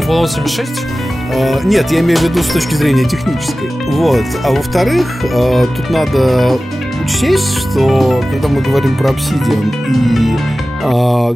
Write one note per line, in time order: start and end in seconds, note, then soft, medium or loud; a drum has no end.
0.00 0.20 B1 medium
0.00 1.53 B2 medium
0.00 0.23 D5 medium
0.00 kick loud
0.00 closed hi-hat medium
0.23 0.41 D2 medium
0.23 1.11 A4 soft
0.23 0.34 E5 medium
0.23 closed hi-hat soft
0.34 0.56 B4 medium
0.45 1.31 B3 medium
0.45 snare medium
0.45 closed hi-hat medium
0.56 0.66 C5 medium
0.66 2.17 D4 medium
0.66 0.77 B4 medium
0.66 closed hi-hat medium
0.77 0.98 C5 medium
0.88 1.06 F#2 medium
0.88 2.38 F#3 medium
0.88 closed hi-hat medium
0.99 1.10 B4 medium
1.10 1.45 B1 medium
1.10 1.31 F#4 medium
1.10 1.56 A4 soft
1.10 kick medium
1.10 snare soft
1.10 closed hi-hat medium
1.31 1.78 B3 soft
1.31 1.42 A4 medium
1.31 snare soft
1.31 closed hi-hat soft
1.42 1.53 F#4 medium
1.53 2.05 B1 medium
1.53 3.02 B2 medium
1.53 1.74 B4 medium
1.53 kick medium
1.53 closed hi-hat medium
1.74 2.60 A4 soft
1.74 1.84 E5 medium
1.74 snare soft
1.74 closed hi-hat soft
1.84 2.06 D5 medium
1.96 2.80 B3 medium
1.96 snare medium
1.96 closed hi-hat medium
2.06 2.17 E5 medium
2.17 2.35 B1 medium
2.17 3.69 D4 medium
2.17 2.28 B4 medium
2.17 kick medium
2.17 closed hi-hat soft
2.28 2.49 D5 medium
2.38 2.92 B1 medium
2.38 3.90 F#3 medium
2.38 kick medium
2.38 snare soft
2.38 closed hi-hat medium
2.50 2.60 C5 medium
2.60 3.06 A4 soft
2.60 2.82 B4 medium
2.60 snare soft
2.60 closed hi-hat soft
2.81 3.27 B3 medium
2.81 2.93 D5 medium
2.81 closed hi-hat soft
2.93 3.04 C5 medium
3.03 3.22 B1 medium
3.03 4.52 B2 medium
3.03 3.26 D5 medium
3.03 kick loud
3.03 closed hi-hat medium
3.24 3.44 D2 medium
3.24 4.11 A4 soft
3.24 3.36 E5 medium
3.24 closed hi-hat soft
3.37 3.58 B4 medium
3.47 4.35 B3 medium
3.47 snare medium
3.47 closed hi-hat medium
3.58 3.70 C5 medium
3.70 5.22 D4 medium
3.70 3.80 B4 medium
3.70 closed hi-hat soft
3.80 4.02 C5 medium
3.91 4.08 F#2 medium
3.91 5.44 F#3 medium
3.91 closed hi-hat medium
4.02 4.13 B4 medium
4.13 4.47 B1 medium
4.13 4.35 F#4 medium
4.13 4.54 A4 soft
4.13 kick medium
4.13 closed hi-hat medium
4.34 4.81 B3 medium
4.34 4.45 A4 medium
4.34 closed hi-hat soft
4.45 4.56 F#4 medium
4.56 5.07 B1 medium
4.56 5.63 B2 medium
4.56 4.77 B4 medium
4.56 kick loud
4.56 closed hi-hat medium
4.78 6.05 A4 medium
4.78 4.88 E5 medium
4.78 snare soft
4.78 closed hi-hat medium
4.88 5.09 D5 medium
4.98 6.07 B3 medium
4.98 snare loud
4.98 closed hi-hat medium
5.09 5.20 E5 medium
5.20 5.38 B1 medium
5.20 6.08 D4 medium
5.20 5.30 B4 medium
5.20 kick medium
5.20 closed hi-hat medium
5.31 5.52 D5 medium
5.41 5.94 B1 medium
5.41 5.64 C3 medium
5.41 kick loud
5.41 closed hi-hat medium
5.52 5.63 C5 medium
5.63 5.85 B2 medium
5.63 5.84 B4 medium
5.63 closed hi-hat medium
5.84 6.07 A2 medium
5.84 5.95 D5 medium
5.84 closed hi-hat medium
5.96 6.06 C5 medium
6.07 6.24 G1 loud
6.07 6.91 G2 medium
6.07 6.49 B3 medium
6.07 6.71 D4 medium
6.07 6.28 F#4 medium
6.07 8.45 B4 medium
6.07 6.28 D5 medium
6.07 kick loud
6.07 closed hi-hat medium
6.28 6.46 B1 medium
6.28 7.13 F#4 medium
6.28 6.38 E5 medium
6.28 closed hi-hat soft
6.39 6.61 B4 medium
6.50 7.34 B3 medium
6.50 snare medium
6.50 closed hi-hat medium
6.61 6.71 C5 medium
6.71 8.21 D4 medium
6.71 6.82 B4 medium
6.71 snare soft
6.71 closed hi-hat medium
6.82 7.03 C5 medium
6.92 7.10 D2 medium
6.92 7.56 G2 medium
6.92 closed hi-hat medium
7.03 7.14 B4 medium
7.14 7.49 G1 medium
7.14 7.60 F#4 soft
7.14 7.36 G4 medium
7.14 kick medium
7.14 closed hi-hat soft
7.34 7.99 B3 medium
7.34 7.46 B4 medium
7.34 closed hi-hat soft
7.46 7.57 G4 medium
7.56 8.09 G1 medium
7.56 8.41 G2 medium
7.56 7.78 B4 medium
7.56 kick loud
7.56 closed hi-hat medium
7.78 9.28 F#4 medium
7.78 7.88 E5 medium
7.78 closed hi-hat soft
7.89 8.10 D5 medium
7.99 9.50 B3 medium
7.99 snare medium
7.99 closed hi-hat medium
8.11 8.22 E5 medium
8.21 8.39 G1 medium
8.21 9.72 D4 medium
8.21 8.32 B4 medium
8.21 kick medium
8.21 closed hi-hat medium
8.32 8.54 D5 medium
8.42 8.95 G1 medium
8.42 8.63 A2 medium
8.42 kick loud
8.42 snare soft
8.42 closed hi-hat medium
8.54 8.64 C5 medium
8.64 8.86 B2 medium
8.64 8.87 B4 medium
8.64 closed hi-hat medium
8.85 9.07 C3 medium
8.85 8.98 D5 medium
8.85 closed hi-hat medium
8.98 9.08 C5 medium
9.07 9.25 D2 medium
9.07 10.56 D3 medium
9.07 9.30 D5 medium
9.07 kick loud
9.07 closed hi-hat medium
9.29 9.47 F#2 medium
9.29 10.16 F#4 medium
9.29 9.41 E5 medium
9.29 closed hi-hat medium
9.41 9.62 B4 medium
9.50 10.36 A3 medium
9.50 snare loud
9.50 closed hi-hat medium
9.62 9.73 C5 medium
9.73 10.62 C4 medium
9.73 9.84 B4 medium
9.73 closed hi-hat medium
9.84 10.05 C5 medium
9.92 10.11 A1 medium
9.92 10.55 A2 medium
9.92 closed hi-hat medium
10.05 10.16 B4 medium
10.16 10.50 D2 medium
10.16 10.81 F#4 medium
10.16 10.38 A4 medium
10.16 kick medium
10.16 closed hi-hat medium
10.37 10.56 A3 medium
10.37 10.48 C5 medium
10.37 snare soft
10.37 closed hi-hat medium
10.48 10.59 A4 medium
10.59 10.93 D2 loud
10.59 10.93 D3 medium
10.59 10.80 C5 medium
10.59 kick loud
10.59 closed hi-hat medium
10.80 10.93 F#4 medium
10.80 10.91 E5 medium
10.80 closed hi-hat medium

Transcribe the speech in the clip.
Fallout 76? А, Нет, я имею в виду с точки зрения технической. Вот. А во-вторых, а, тут надо учесть, что когда мы говорим про Obsidian и а,